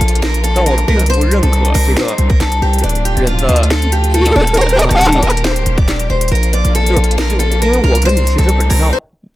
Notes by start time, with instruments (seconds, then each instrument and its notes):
Already playing: string section F3 A#3 D4 F4, steel-string acoustic guitar A4
0.01 808-style bass A#1, closed hi-hat
0.08 closed hi-hat
0.15 closed hi-hat
0.22 steel-string acoustic guitar A#4, snare, clap, closed hi-hat
0.34 closed hi-hat
0.43 steel-string acoustic guitar A4, closed hi-hat
0.56 closed hi-hat
0.66 steel-string acoustic guitar A#4, closed hi-hat
0.78 closed hi-hat
0.88 808-style bass C2, steel-string acoustic guitar A#4
0.99 closed hi-hat
1.06 string section G3 C4 D#4, steel-string acoustic guitar C5, closed hi-hat
1.14 closed hi-hat
1.21 closed hi-hat
1.31 closed hi-hat
1.43 808-style bass C2, steel-string acoustic guitar A4, closed hi-hat
1.53 closed hi-hat
1.65 closed hi-hat
1.74 808-style bass C2, steel-string acoustic guitar A#4, open hi-hat
1.97 steel-string acoustic guitar C5, snare, clap, closed hi-hat
2.08 closed hi-hat
2.18 808-style bass C2, closed hi-hat
2.29 steel-string acoustic guitar A#4, kick, closed hi-hat
2.40 808-style bass C2, steel-string acoustic guitar A4, snare, clap, closed hi-hat
2.52 closed hi-hat
2.62 808-style bass C2, steel-string acoustic guitar G4
2.73 closed hi-hat
2.78 closed hi-hat
2.84 808-style bass D1, string section F3 A3 F4, steel-string acoustic guitar D4, closed hi-hat
2.89 closed hi-hat
2.95 closed hi-hat
3.05 steel-string acoustic guitar G4, closed hi-hat
3.17 808-style bass D1, closed hi-hat
3.27 steel-string acoustic guitar F4, closed hi-hat
3.39 closed hi-hat
3.49 808-style bass D2, closed hi-hat
3.56 closed hi-hat
3.63 closed hi-hat
3.71 steel-string acoustic guitar A4, snare, clap, closed hi-hat
3.82 closed hi-hat
3.92 steel-string acoustic guitar G4, closed hi-hat
4.04 closed hi-hat
4.14 steel-string acoustic guitar A4, closed hi-hat
4.26 closed hi-hat
4.36 808-style bass D#1, steel-string acoustic guitar A4
4.47 closed hi-hat
4.54 string section D#3 G3 A#3 G4, steel-string acoustic guitar A#4, closed hi-hat
4.61 closed hi-hat
4.69 closed hi-hat
4.79 closed hi-hat
4.90 808-style bass D#1, steel-string acoustic guitar A4, closed hi-hat
5.01 closed hi-hat
5.13 closed hi-hat
5.23 808-style bass D#1, steel-string acoustic guitar A#4, closed hi-hat, open hi-hat
5.30 closed hi-hat
5.37 closed hi-hat
5.44 steel-string acoustic guitar C5, snare, clap, closed hi-hat
5.56 808-style bass D1, closed hi-hat
5.66 808-style bass D#1, closed hi-hat
5.78 steel-string acoustic guitar D5, kick, closed hi-hat
5.88 808-style bass D#1, snare, clap, closed hi-hat
6.00 closed hi-hat
6.10 808-style bass D#1, steel-string acoustic guitar C5
6.21 closed hi-hat
6.28 808-style bass A#1, string section F3 A#3 D4 F4, steel-string acoustic guitar A#4, closed hi-hat
6.35 closed hi-hat
6.43 closed hi-hat
6.53 steel-string acoustic guitar D5, closed hi-hat
6.65 808-style bass A#1, closed hi-hat
6.75 steel-string acoustic guitar A4, closed hi-hat
6.86 closed hi-hat
6.97 808-style bass A#1, closed hi-hat
7.04 closed hi-hat
7.11 closed hi-hat
7.18 steel-string acoustic guitar A#4, snare, clap, closed hi-hat
7.30 closed hi-hat
7.39 steel-string acoustic guitar A4, closed hi-hat
7.52 closed hi-hat
7.62 steel-string acoustic guitar A#4, closed hi-hat
7.73 closed hi-hat
7.84 808-style bass C2, steel-string acoustic guitar A#4
7.95 closed hi-hat
8.02 string section G3 C4 D#4, steel-string acoustic guitar C5, closed hi-hat
8.09 closed hi-hat
8.17 closed hi-hat
8.27 closed hi-hat
8.38 808-style bass C2, steel-string acoustic guitar A4, closed hi-hat
8.49 closed hi-hat
8.60 closed hi-hat
8.70 808-style bass C2, steel-string acoustic guitar A#4, open hi-hat
8.93 steel-string acoustic guitar C5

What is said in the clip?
但我并不认可这个人。人的 这能能力，嗯 就是就我因为我跟你其实本质上